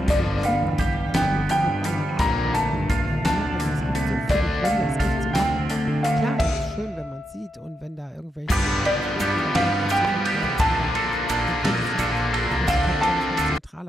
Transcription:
0.08 fingered electric bass G1, overdriven electric guitar G2 D3 F3, upright piano D5, kick, closed hi-hat
0.43 overdriven electric guitar G2 D3, clean electric guitar G3, upright piano F5, closed hi-hat
0.62 fingered electric bass E2
0.78 overdriven electric guitar G2 D3, clean electric guitar G4, kick, closed hi-hat
1.14 fingered electric bass G1, overdriven electric guitar G2 D3, clean electric guitar B3, upright piano G5, snare, closed hi-hat
1.49 overdriven electric guitar G2 D3, clean electric guitar F3, upright piano G5, closed hi-hat
1.67 fingered electric bass G2
1.84 overdriven electric guitar G2 D3, clean electric guitar G3, closed hi-hat
2.19 fingered electric bass A#1, overdriven electric guitar A#2 D3 A#3, upright piano A#5, kick, closed hi-hat
2.54 overdriven electric guitar A#2 D3, clean electric guitar A3, upright piano A5, closed hi-hat
2.72 fingered electric bass G2
2.90 overdriven electric guitar A#2 D3, clean electric guitar F4, kick, closed hi-hat
3.24 fingered electric bass D2, overdriven electric guitar A#2 D3, clean electric guitar D4, upright piano A5, snare, closed hi-hat
3.60 overdriven electric guitar A#2 D3, closed hi-hat
3.79 fingered electric bass C2
3.95 overdriven electric guitar A#2 D3, clean electric guitar A3, closed hi-hat
4.29 fingered electric bass D2, overdriven electric guitar D3 A3 D4, upright piano D5, kick, closed hi-hat
4.64 overdriven electric guitar D3 A3, upright piano F5, closed hi-hat
4.83 fingered electric bass C3
4.99 overdriven electric guitar D3 A3, clean electric guitar F4, kick, closed hi-hat
5.33 fingered electric bass D2, overdriven electric guitar D3 A3, clean electric guitar C4, upright piano G5, snare, closed hi-hat
5.70 overdriven electric guitar D3 A3, closed hi-hat
5.87 fingered electric bass D3
6.03 overdriven electric guitar D3 A3, upright piano F5, closed hi-hat
6.38 upright piano E5, kick, crash
8.49 overdriven electric guitar G2 D3 F3 G3 B3 G4, fingered electric bass G2, kick, crash, shaker
8.85 overdriven electric guitar F3 G3 B3 G4, upright piano D5, ride
9.02 shaker
9.19 fingered electric bass G2, overdriven electric guitar F3 G3 B3 G4, ride, shaker
9.38 shaker
9.54 fingered electric bass G2, overdriven electric guitar F3 G3 B3 G4, upright piano F5, snare, ride
9.88 overdriven electric guitar F3 G3 B3 G4, upright piano G5, ride, shaker
10.06 fingered electric bass G3, shaker
10.24 overdriven electric guitar F3 G3 B3 G4, ride
10.42 fingered electric bass B1, shaker
10.58 fingered electric bass A#1, overdriven electric guitar A#2 D3 A#3 D4 F4, clean electric guitar F3 A4, upright piano A5, kick, ride, shaker
10.93 clean electric guitar F3 A4, overdriven electric guitar A#3 D4 F4, ride
11.12 shaker
11.27 fingered electric bass A#1, overdriven electric guitar D3 A#3 D4 F4, clean electric guitar F3 A4, ride, shaker
11.47 shaker
11.63 fingered electric bass A#2, clean electric guitar F3 A4, overdriven electric guitar A#3 D4 F4, snare, ride
11.98 fingered electric bass A#1, overdriven electric guitar D3 A#3 D4 F4, clean electric guitar F3 A4, ride, shaker
12.16 shaker
12.32 clean electric guitar F3 A4, overdriven electric guitar A#3 D4 F4, ride
12.50 fingered electric bass C2, shaker
12.67 fingered electric bass D2, overdriven electric guitar D3 A3 D4 F4, clean electric guitar F3 C4 A4, upright piano F5, kick, ride, shaker
13.01 clean electric guitar F3 C4 A4, overdriven electric guitar A3 D4 F4, upright piano A5, ride
13.21 shaker
13.36 fingered electric bass D2, overdriven electric guitar D3 A3 D4 F4, clean electric guitar F3 C4 A4, ride, shaker
13.55 shaker

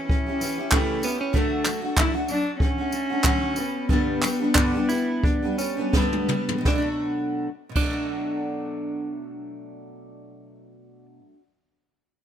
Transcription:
Already playing: steel-string acoustic guitar E3 C#4 E4 G4
0.08 cello C#4, kick
0.27 steel-string acoustic guitar C#4 E4 G4
0.40 steel-string acoustic guitar E3 C#4 E4 G4, tambourine
0.58 steel-string acoustic guitar C#4 E4 G4
0.71 steel-string acoustic guitar C#3 E3 C#4 E4 G4, clean electric guitar A3, kick, clap
1.02 steel-string acoustic guitar E3 C#4 E4 G4, clean electric guitar B3, tambourine
1.21 clean electric guitar C#4
1.33 steel-string acoustic guitar D3 F#3 A3 D4 F#4, clean electric guitar A3, kick
1.64 steel-string acoustic guitar F#3 A3 D4 F#4, clap, tambourine
1.82 steel-string acoustic guitar A3 D4 F#4
1.96 steel-string acoustic guitar D3 F#3 A3 D4 F#4, cello E4, kick, clap
2.14 steel-string acoustic guitar A3 D4 F#4
2.28 steel-string acoustic guitar F#3 A3 D4 F#4, cello D4, tambourine
2.60 cello C#4, kick
2.78 steel-string acoustic guitar A3 D4 F#4
2.91 steel-string acoustic guitar F#3 A3 D4 F#4, tambourine
3.10 steel-string acoustic guitar A3 D4 F#4
3.24 steel-string acoustic guitar D3 F#3 A3 F#4, kick, clap
3.56 steel-string acoustic guitar G3 B3 G4, tambourine
3.89 steel-string acoustic guitar G2 D3 G3 B3 D4 G4, cello B3, kick
4.22 steel-string acoustic guitar G3 B3 D4 G4, clap, tambourine
4.40 steel-string acoustic guitar G3 B3 D4 G4
4.55 steel-string acoustic guitar G2 D3 G3 B3 D4 G4, clean electric guitar D4, kick, clap
4.74 steel-string acoustic guitar G3 B3 D4 G4
4.89 steel-string acoustic guitar G3 B3 D4 G4, clean electric guitar E4, tambourine
5.24 clean electric guitar D4, kick
5.42 steel-string acoustic guitar G3 B3 D4 G4
5.58 steel-string acoustic guitar G3 B3 D4 G4, clean electric guitar C#4, tambourine
5.77 steel-string acoustic guitar G3 B3 D4 G4
5.93 steel-string acoustic guitar G2 D3 G3 B3 D4 G4, clean electric guitar B3, kick, snare
6.13 high tom
6.28 steel-string acoustic guitar G3 B3 D4 G4, mid tom
6.49 floor tom
6.58 steel-string acoustic guitar B2
6.65 steel-string acoustic guitar F#3, clean electric guitar D4, kick, snare
6.70 steel-string acoustic guitar A3
6.76 steel-string acoustic guitar D4
6.80 steel-string acoustic guitar F#4
7.69 steel-string acoustic guitar B2
7.75 steel-string acoustic guitar F#3, clean electric guitar D4, kick, crash
7.81 steel-string acoustic guitar A3
7.87 steel-string acoustic guitar D4
7.91 steel-string acoustic guitar F#4

